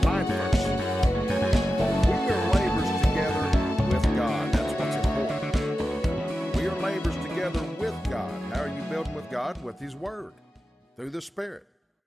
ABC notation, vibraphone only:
X:1
M:4/4
L:1/16
Q:1/4=120
K:F#m
V:1 name="Vibraphone"
z2 c6 B2 c4 e2 | f12 z4 | z4 e3 f e2 c2 A2 B2 | c6 z8 z2 |
z4 e3 f e4 f2 f2- | f12- f2 z2 |]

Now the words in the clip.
ninth verse. For we are laborers together with God. That's what's important. We are laborers together with God. How are you building with God? With His Word, through the Spirit.